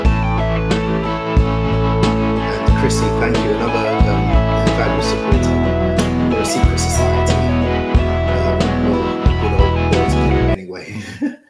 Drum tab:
HH |o---o---o---o---|o---o---o---o---|o---o---o---o---|o---o---o---o---|
SD |----o-------o--o|----o-------o--o|----o-------o---|----o-------o---|
BD |o-------o-------|o-------o-o-----|o-------o-------|o-------o-o-----|